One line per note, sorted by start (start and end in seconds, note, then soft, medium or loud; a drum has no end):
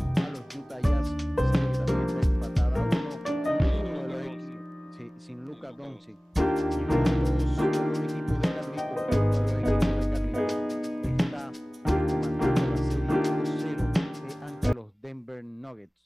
0.00 0.13 F1 medium
0.00 0.86 D#3 medium
0.00 0.86 G#3 soft
0.00 0.86 B3 medium
0.00 0.86 D#4 medium
0.00 0.47 G4 medium
0.00 0.86 D#5 loud
0.00 0.46 G5 loud
0.00 0.86 G#5 medium
0.15 snare loud
0.15 shaker medium
0.34 shaker soft
0.50 closed hi-hat medium
0.50 shaker medium
0.50 shaker soft
0.70 shaker soft
0.83 1.31 D#2 loud
0.83 1.35 D4 medium
0.83 1.40 D5 medium
0.83 kick medium
0.83 shaker medium
1.04 shaker soft
1.19 closed hi-hat medium
1.19 shaker medium
1.38 1.99 C2 medium
1.38 1.85 C4 medium
1.38 1.89 C5 loud
1.38 shaker soft
1.52 shaker medium
1.54 snare loud
1.54 shaker medium
1.74 shaker soft
1.87 3.56 F3 medium
1.87 3.56 G3 soft
1.87 2.73 A#3 medium
1.87 3.26 D4 medium
1.87 2.74 A#4 medium
1.87 closed hi-hat medium
1.87 shaker soft
2.08 shaker soft
2.22 kick medium
2.22 shaker medium
2.42 shaker soft
2.56 kick medium
2.56 closed hi-hat medium
2.56 shaker soft
2.75 2.89 A#1 medium
2.75 3.22 A#3 medium
2.75 3.26 A#4 medium
2.75 shaker soft
2.91 snare loud
2.91 shaker medium
3.10 shaker soft
3.25 3.32 D4 medium
3.25 3.30 D5 medium
3.25 closed hi-hat medium
3.25 shaker soft
3.44 5.64 D#4 medium
3.44 5.63 D#5 loud
3.44 shaker soft
3.60 6.32 F3 medium
3.60 6.33 G3 soft
3.60 6.33 D5 medium
3.60 kick loud
3.60 snare medium
6.35 6.83 D#2 loud
6.35 6.72 D#3 medium
6.35 6.72 A#3 medium
6.35 6.72 D4 medium
6.35 closed hi-hat medium
6.35 shaker medium
6.40 6.73 F4 medium
6.40 6.74 G4 medium
6.56 shaker medium
6.56 shaker soft
6.71 shaker medium
6.71 shaker soft
6.88 7.50 C2 medium
6.88 7.34 D#3 medium
6.88 7.35 A#3 medium
6.88 7.36 D4 medium
6.88 7.36 F4 medium
6.88 shaker soft
6.93 7.37 A#4 medium
7.05 snare loud
7.05 closed hi-hat medium
7.05 shaker medium
7.25 shaker medium
7.25 shaker soft
7.39 shaker soft
7.39 shaker medium
7.57 8.51 D#3 medium
7.57 8.51 A#3 medium
7.57 8.52 D4 medium
7.57 8.53 F4 medium
7.57 shaker medium
7.62 8.53 G4 loud
7.73 closed hi-hat medium
7.73 shaker medium
7.94 shaker soft
8.08 shaker soft
8.28 8.41 A#1 medium
8.28 shaker soft
8.43 8.76 C5 medium
8.43 8.76 D#5 medium
8.43 snare loud
8.43 closed hi-hat medium
8.43 shaker medium
8.62 shaker soft
8.77 8.94 D#5 medium
8.77 8.96 G5 medium
8.77 shaker soft
8.77 shaker medium
8.96 9.29 C5 medium
8.96 9.29 D#5 medium
8.96 shaker soft
9.08 9.59 G#1 loud
9.08 9.45 B3 medium
9.08 9.47 D#4 medium
9.08 closed hi-hat medium
9.08 shaker medium
9.14 9.48 G#4 medium
9.32 shaker medium
9.32 shaker soft
9.47 shaker soft
9.47 shaker medium
9.63 10.26 G1 medium
9.63 10.10 B3 medium
9.63 10.11 D#4 medium
9.63 shaker medium
9.63 shaker soft
9.68 10.12 G#4 medium
9.80 closed hi-hat medium
9.80 shaker medium
9.82 snare loud
9.82 shaker medium
10.01 shaker soft
10.15 shaker soft
10.15 shaker medium
10.34 11.27 B3 medium
10.34 11.28 D#4 medium
10.34 shaker medium
10.38 11.29 G#4 medium
10.49 closed hi-hat medium
10.49 shaker medium
10.70 shaker medium
10.70 shaker soft
10.83 shaker medium
10.83 shaker soft
11.03 11.17 F1 medium
11.03 shaker soft
11.19 snare loud
11.19 closed hi-hat medium
11.19 shaker medium
11.38 shaker soft
11.40 shaker soft
11.54 shaker medium
11.54 shaker soft
11.74 shaker medium
11.85 12.35 D#2 loud
11.85 12.22 D#3 medium
11.85 12.22 A#3 medium
11.85 12.23 D4 medium
11.85 closed hi-hat medium
11.85 shaker medium
11.89 12.24 F4 medium
11.89 12.24 G4 medium
12.08 shaker medium
12.08 shaker soft
12.22 shaker medium
12.22 shaker soft
12.39 13.02 C2 medium
12.39 12.86 D#3 medium
12.39 12.86 A#3 medium
12.39 12.87 D4 medium
12.39 12.87 F4 medium
12.39 shaker soft
12.39 shaker medium
12.44 12.88 G4 medium
12.56 snare loud
12.56 closed hi-hat medium
12.56 shaker medium
12.76 shaker soft
12.90 shaker soft
12.90 shaker medium
13.08 14.02 D#3 medium
13.08 14.03 A#3 medium
13.08 14.03 D4 medium
13.08 14.04 F4 medium
13.08 shaker medium
13.14 14.05 G4 medium
13.24 closed hi-hat medium
13.24 shaker medium
13.45 shaker medium
13.45 shaker soft
13.59 shaker soft
13.78 13.92 A#1 medium
13.78 shaker soft
13.94 closed hi-hat medium
13.94 shaker medium
13.95 snare loud
13.95 shaker medium
14.14 shaker soft
14.29 shaker soft
14.29 shaker medium
14.48 shaker soft
14.62 14.73 G#1 loud
14.62 14.73 B3 medium
14.62 closed hi-hat medium
14.62 shaker medium
14.64 14.73 D#4 medium
14.64 shaker medium
14.69 14.73 G#4 loud